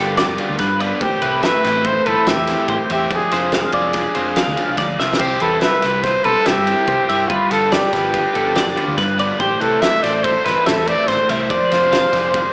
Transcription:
Already playing: G1 G2 D3 F3 G3 B3 F4 G4 A4
0.00 D4
0.17 F4 D5, snare, ride
0.28 F1
0.38 D3 F3 B3 F4, ride
0.49 D2
0.58 G2 B4, kick, snare, ride
0.79 D3 F3 B3 F4 B4 D5, ride
1.01 A1 A2 A3 C4 G4 C5, kick, ride
1.22 C2 E3 A3 C4 E4 B4, ride
1.42 A3 G4 B4 E5, snare, ride
1.64 A1 E3 A3 C4 E4 C5, snare, ride
1.84 A4 C5, kick, ride
2.06 G1 E3 A3 C4 E4 A4 B4, ride
2.26 A1 C4 G4 E5, snare, ride
2.37 E2
2.47 E3 A3 C4 E4, snare, ride
2.68 A1 A2 C5, kick, ride
2.90 E2 E3 A3 C4 E4 G4 E5, ride
3.10 F1 F3 G#4 D5, kick, ride
3.31 F1 F3 G#3 C4 D4 F4 C5, snare, ride
3.52 C4 D4 G#4 F5, snare, ride
3.72 F1 F3 G#3 C4 F4 D5, kick, ride
3.93 kick, snare, ride
3.98 D4
4.15 F1 C3 F3 G#3 C4 D4 F4 C5, ride
4.36 D4 F5, snare, ride
4.48 D2
4.56 F3 G#3 C4 D4 F4, ride
4.69 C2
4.77 D2 F3 D5, kick, snare, ride
4.99 C2 F3 G#3 C4 F4 C5 E5, snare
5.13 snare
5.18 C2 C3 G4 C5, kick, crash, ride
5.40 E2 C3 G3 C4 E4 G4 A4 B4, ride
5.61 G3 G4 B4 E5, snare, ride
5.82 C2 C3 G3 C4 E4, snare, ride
6.03 B4 C5, kick, snare, ride
6.24 B1 G2 C3 G3 C4 E4 A4 B4, ride
6.46 C2 E4 G4 E5, snare, ride
6.57 G2
6.67 C3 G3 C4 E4, ride
6.87 C2 C3 C5, kick, ride
7.09 G2 C3 G3 C4 E4 E5, ride
7.28 G1 G2 G3 D4 F4 B4, kick, ride
7.51 G1 D3 F3 B3 F4 A4, snare, ride
7.72 G3 F4 G4 D5, snare, ride
7.93 G1 D3 F3 B3 F4 B4, kick, snare, ride
8.14 F4, kick, ride
8.34 G1 D3 F3 B3 D4 F4 A4, ride
8.55 F4 D5, snare, ride
8.66 F1
8.76 D3 F3 B3 F4, ride
8.88 D2
8.98 G2 B4, kick, snare, ride
9.17 D3 F3 B3 F4 B4 D5, ride
9.40 A1 A2 G4 C5, kick, ride
9.60 C2 E3 A3 C4 E4 A4 B4, ride
9.72 G4
9.81 A3 G4 E5, snare, ride
10.03 A1 E3 A3 C4 E4 C5 D5, snare, ride
10.24 A4 C5, kick, ride
10.45 G1 E3 A3 C4 E4 B4, snare, ride
10.66 A1 G4 A4 E5, snare, ride
10.77 E2
10.86 E3 A3 C4 E4 A4 D5, ride
11.08 A1 A2 C5, kick, snare, ride
11.29 C2 E3 A3 C4 E4 G4 C5 E5, ride
11.41 A4
11.50 F1 F3 D5, kick, ride
11.71 F1 F3 G#3 C4 F4 C5, snare, ride
11.75 G#4
11.92 C4 G#4 F5, snare, ride
12.12 F1 F3 G#3 C4 F4 D5, kick, snare, ride
12.34 G#4, kick, ride

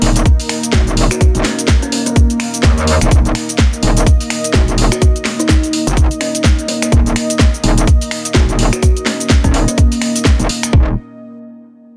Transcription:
Already playing: A#3 D#4 A#4
0.02 D#1, open hi-hat
0.16 closed hi-hat, cabasa
0.26 kick, closed hi-hat, cabasa
0.40 open hi-hat, cabasa
0.49 finger snap, open hi-hat
0.63 closed hi-hat, cabasa
0.73 D#1 F#4, kick, snare, closed hi-hat, cabasa
0.87 closed hi-hat, cabasa
0.97 open hi-hat
1.11 F#4, finger snap, closed hi-hat, cabasa
1.21 F#4, kick, closed hi-hat, cabasa
1.35 D#1, closed hi-hat, cabasa
1.44 C#4, finger snap, snare, open hi-hat
1.59 closed hi-hat, cabasa
1.68 kick, snare, closed hi-hat, cabasa
1.82 C#4, closed hi-hat, cabasa
1.92 C#4, open hi-hat
2.06 A#3, closed hi-hat, cabasa
2.16 kick, closed hi-hat, cabasa
2.30 closed hi-hat, cabasa
2.40 finger snap, open hi-hat
2.54 closed hi-hat, cabasa
2.63 D#2, kick, snare, closed hi-hat, cabasa
2.78 closed hi-hat, cabasa
2.87 open hi-hat
3.01 D#1, finger snap, closed hi-hat, cabasa
3.11 D#1 D#5, kick, closed hi-hat, cabasa
3.25 closed hi-hat, cabasa
3.35 finger snap, open hi-hat
3.49 closed hi-hat, cabasa
3.58 kick, snare, closed hi-hat, cabasa
3.73 cabasa
3.83 D#1, open hi-hat
3.97 closed hi-hat, cabasa
4.06 kick, closed hi-hat, cabasa
4.20 open hi-hat, cabasa
4.30 finger snap, open hi-hat
4.44 closed hi-hat, cabasa
4.54 D#1 F#4, kick, snare, closed hi-hat, cabasa
4.68 closed hi-hat, cabasa
4.78 open hi-hat
4.92 F#4, finger snap, closed hi-hat, cabasa
5.02 F#4, kick, closed hi-hat, cabasa
5.16 closed hi-hat, cabasa
5.25 finger snap, snare, open hi-hat
5.39 D#4, closed hi-hat, cabasa
5.49 D#4, kick, snare, closed hi-hat, cabasa
5.63 closed hi-hat, cabasa
5.73 open hi-hat
5.87 F#1, closed hi-hat, cabasa
5.97 kick, closed hi-hat, cabasa
6.11 closed hi-hat, cabasa
6.21 C#4, finger snap, open hi-hat
6.35 closed hi-hat, cabasa
6.44 kick, snare, closed hi-hat, cabasa
6.59 closed hi-hat, cabasa
6.68 A#3, open hi-hat
6.82 A#3, finger snap, closed hi-hat, cabasa
6.92 D#1, kick, closed hi-hat, cabasa
7.06 closed hi-hat, cabasa
7.16 finger snap, open hi-hat
7.30 closed hi-hat, cabasa
7.39 kick, snare, closed hi-hat, cabasa
7.54 cabasa
7.64 D#1, open hi-hat
7.78 closed hi-hat, cabasa
7.87 kick, closed hi-hat, cabasa
8.01 open hi-hat, cabasa
8.11 finger snap, open hi-hat
8.25 closed hi-hat, cabasa
8.34 D#1 F#4, kick, snare, closed hi-hat, cabasa
8.49 closed hi-hat, cabasa
8.59 open hi-hat
8.73 F#4, finger snap, closed hi-hat, cabasa
8.83 F#4, kick, closed hi-hat, cabasa
8.97 closed hi-hat, cabasa
9.06 C#4, finger snap, snare, open hi-hat
9.20 closed hi-hat, cabasa
9.30 kick, snare, closed hi-hat, cabasa
9.44 D#1 C#4, kick, closed hi-hat, cabasa
9.54 C#4, open hi-hat
9.68 A#3, closed hi-hat, cabasa
9.78 kick, closed hi-hat, cabasa
9.92 open hi-hat, cabasa
10.02 finger snap, open hi-hat
10.16 closed hi-hat, cabasa
10.25 kick, snare, closed hi-hat, cabasa
10.39 D#1, closed hi-hat, cabasa
10.49 open hi-hat
10.63 finger snap, closed hi-hat, cabasa
10.73 D#1, kick

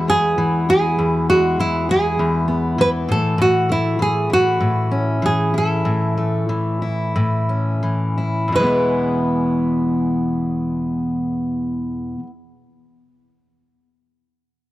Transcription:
Already playing: E2 E3 G#3 E4
0.08 B3 G#4
0.38 E3
0.69 E4 G#4
0.99 E2
1.29 G#3 F#4
1.59 E3 E4
1.89 E4 G#4
2.19 E2
2.48 B3
2.78 E3 B4
3.09 A2 A4
3.38 A2 F#4
3.69 A3 E4
3.99 E3 G#4
4.30 E4 F#4
4.60 A2
4.91 C#4
5.22 E3 G#4
5.54 E4 A4
5.85 A2
6.18 A3
6.49 E3
6.82 E4
7.16 A2
7.49 C#4
7.83 E3
8.18 E4
8.48 E2
8.52 B2 E3 B4
8.60 G#3 B3
8.66 E4

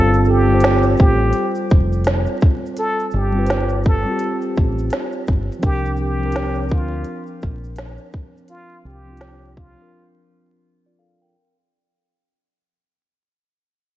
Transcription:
Already playing: G1 G3 C4 F4 A4 C5
0.14 shaker
0.25 shaker
0.29 G4
0.47 G3 C4
0.52 F4 C5
0.60 snare, closed hi-hat, shaker
0.83 shaker
0.97 A1 G4, kick, shaker
1.33 closed hi-hat, shaker
1.55 shaker
1.70 F1, kick, shaker
1.93 shaker
2.04 snare, closed hi-hat, shaker
2.26 shaker
2.41 kick, shaker
2.66 shaker
2.77 A4, closed hi-hat, shaker
3.00 shaker
3.11 G1, shaker
3.16 G4
3.32 G3 C4
3.37 F4 B4
3.45 C5, closed hi-hat, shaker
3.50 snare
3.69 shaker
3.83 A4, kick, shaker
4.04 G3 C4
4.08 F4 G4
4.19 closed hi-hat, shaker
4.42 shaker
4.56 A1, kick, shaker
4.78 shaker
4.90 snare, closed hi-hat, shaker
5.12 shaker
5.27 G1, kick, shaker
5.52 shaker
5.59 F3 C4, closed hi-hat, shaker
5.63 C2 D4 G4 A#4, kick
5.86 shaker
5.97 G4, shaker
6.19 F3 C4
6.23 D4 A#4
6.32 snare, closed hi-hat, shaker
6.55 shaker
6.69 D2 F4, kick, shaker
7.04 closed hi-hat, shaker
7.27 shaker
7.42 A#1, kick, shaker
7.64 shaker
7.76 snare, closed hi-hat, shaker
7.98 shaker
8.12 kick, shaker
8.37 shaker
8.48 F4, closed hi-hat
8.85 C2 G4
9.05 F3 C4
9.10 D4 F4
9.17 snare, closed hi-hat
9.57 F4, kick
9.75 F3 C4
9.80 D4 A#4
10.86 F4 D5
10.99 A4 F5
11.22 A#4 G5

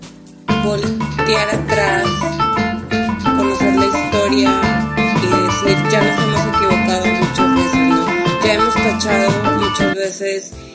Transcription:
0.48 D2 A3 F4, high conga, low agogo, shekere
0.58 low conga
0.75 low conga
0.83 A3, muted clean electric guitar stroke, shekere
1.00 D2, high conga, low conga, low agogo
1.11 shekere
1.19 A4, low conga
1.34 D5, low agogo
1.45 low conga
1.53 D2, muted clean electric guitar stroke, high conga, low conga
1.70 A4, low conga, shekere
1.87 F4, low agogo
1.96 low conga
2.05 D2 D5, high conga, shekere
2.21 E4, low agogo
2.32 shekere
2.40 A4, low conga
2.49 low conga
2.56 F2 A3 F4, high conga, low agogo, shekere
2.66 low conga
2.82 low conga
2.91 A3 F4, shekere
3.08 F2, high conga, low conga, low agogo
3.20 shekere
3.26 C4 A4, low conga
3.42 C5, low agogo
3.52 low conga, shekere
3.60 F2 C4 F4, high conga, low conga
3.77 A4, low conga, shekere
3.93 D4 F4, low agogo
4.04 low conga
4.11 F2 C5, high conga, shekere
4.29 C4, low agogo
4.38 shekere
4.46 A4, low conga
4.56 low conga
4.62 D2 A3 F4 A4 D5 A5, kick, closed hi-hat, high conga, low conga, low agogo, shekere
4.72 low conga
4.80 closed hi-hat
4.97 A3 F4, closed hi-hat, high conga, shekere
5.08 shekere
5.15 A1, snare, closed hi-hat, low conga, low agogo
5.23 low conga
5.32 D4 A4, closed hi-hat, high conga, low conga
5.49 D5, kick, snare, closed hi-hat, low agogo, shekere
5.65 D3 D4 F4, kick, closed hi-hat, high conga
5.76 low conga, shekere
5.84 A4, closed hi-hat, low conga, shekere
5.92 shekere
6.01 D4 F4, closed hi-hat, high conga, low agogo
6.11 low conga
6.18 D3 D5, snare, closed hi-hat
6.27 low conga
6.36 E4, closed hi-hat, high conga, low agogo, shekere
6.53 E2 A4, closed hi-hat
6.70 F2 A3 F4 C5, kick, closed hi-hat, high conga, low conga, low agogo, shekere
6.79 low conga
6.88 closed hi-hat
7.04 A3 F4, closed hi-hat, high conga, shekere
7.14 shekere
7.22 C2, snare, closed hi-hat, low conga, low agogo
7.30 low conga
7.38 C4 A4, closed hi-hat, high conga, low conga
7.56 C5, kick, closed hi-hat, low agogo, shekere
7.73 F3 C4 F4, kick, closed hi-hat, high conga
7.80 low conga, shekere
7.90 A4, closed hi-hat, low conga, shekere
8.01 shekere
8.06 F4, closed hi-hat, high conga, low agogo
8.15 low conga
8.25 F3 C5, snare, closed hi-hat
8.32 low conga
8.41 E4, closed hi-hat, high conga, low agogo, shekere
8.59 C2 A4, closed hi-hat
8.75 F2 A3 F4 D5, kick, closed hi-hat, high conga, low conga, low agogo, shekere
8.84 low conga
8.94 closed hi-hat
9.09 A3 F4, closed hi-hat, high conga, shekere
9.20 shekere
9.27 A1, snare, closed hi-hat, low conga, low agogo
9.36 low conga
9.44 D4 A4, closed hi-hat, high conga, low conga
9.62 D5, kick, snare, closed hi-hat, low agogo, shekere
9.79 F3 D4 F4, kick, closed hi-hat, high conga
9.88 low conga, shekere

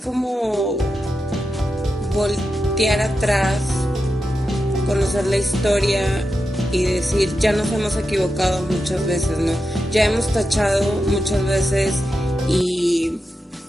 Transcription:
0.53 G4
0.79 E1 E3 D4 E4 G4, kick, closed hi-hat
0.93 snare
1.06 E1 D4 E4 G4 B4, closed hi-hat
1.19 closed hi-hat
1.32 E1 D4 E4 G4, snare
1.58 E1 D4 E4 G4 B4, kick, closed hi-hat
1.72 closed hi-hat
1.84 E1 D4 E4 G4 A4, kick, closed hi-hat
2.10 E1 D4 E4 G4, kick, closed hi-hat
2.24 closed hi-hat
2.37 E1 D4 E4 G4, snare
2.63 E1 D4 E4 G4, kick, closed hi-hat
2.77 closed hi-hat
2.89 C2 C3 C4 E4 G4, kick, closed hi-hat
3.04 snare, closed hi-hat
3.16 C2 C4 E4 G4 B4, kick, closed hi-hat
3.29 closed hi-hat
3.43 C2 C4 E4 G4, snare
3.69 C2 C4 E4 F#4 B4, kick, closed hi-hat
3.83 closed hi-hat
3.95 C2 C4 E4 G4 A4, closed hi-hat
4.09 closed hi-hat
4.21 C2 C4 E4 G4 A4, closed hi-hat
4.35 closed hi-hat
4.48 C2 C4 E4 G4, snare
4.73 C2 C4 E4 F#4 G4, closed hi-hat
4.88 closed hi-hat
5.00 B1 B2 B3 D4 F#4 A4, kick, closed hi-hat
5.15 snare
5.26 B1 B3 D4 A4 B4, closed hi-hat
5.40 closed hi-hat
5.53 B1 B3 D4 A4, snare
5.79 B1 B3 D4 A4 B4, kick, closed hi-hat
5.94 closed hi-hat
6.06 B1 B3 D4 A4, kick, closed hi-hat
6.32 B1 B3 D4 A4 B4, kick, closed hi-hat
6.46 closed hi-hat
6.59 B1 B3 D4 E4, snare
6.72 closed hi-hat
6.85 B1 B3 D4 A4, kick, closed hi-hat
6.98 closed hi-hat
7.11 D2 D3 D4 E4 A4, kick, closed hi-hat
7.25 snare
7.38 D2 D4 E4 A4, kick, closed hi-hat
7.50 closed hi-hat
7.64 D2 D4 E4 G4 A4, snare
7.77 closed hi-hat
7.90 D2 D4 E4 A4, kick, closed hi-hat
8.04 closed hi-hat
8.16 D2 D4 E4 A4, closed hi-hat
8.43 D2 D4 E4 F#4, kick, closed hi-hat
8.57 closed hi-hat
8.70 D2 D4 E4 A4, snare
8.84 closed hi-hat
8.97 D2 D4 E4 G4 A4, closed hi-hat
9.10 closed hi-hat
9.22 E1 E3 D4 E4 G4, kick, closed hi-hat
9.49 E1 D4 E4 G4 B4, closed hi-hat
9.62 closed hi-hat
9.75 E1 D4 E4 G4, snare
10.02 E1 D4 E4 G4 B4, kick, closed hi-hat
10.15 closed hi-hat
10.28 E1 D4 E4 G4 A4, kick, closed hi-hat
10.54 E1 D4 E4 G4 A4, kick, closed hi-hat
10.68 closed hi-hat
10.80 E1 D4 E4 F#4 G4, snare
10.94 closed hi-hat
11.07 E1 D4 E4 G4, kick, closed hi-hat
11.21 closed hi-hat
11.33 C2 C3 C4 E4 G4, kick, closed hi-hat
11.47 snare
11.59 C2 C4 E4 G4 B4, kick, closed hi-hat
11.73 closed hi-hat
11.86 C2 C4 E4 G4, snare
12.12 C2 C4 E4 G4 B4, kick, closed hi-hat
12.26 closed hi-hat
12.39 C2 C4 E4 G4 C5, closed hi-hat
12.53 closed hi-hat

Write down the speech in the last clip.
como voltear atrás, conocer la historia y decir, ya nos hemos equivocado muchas veces, ¿no? Ya hemos tachado muchas veces y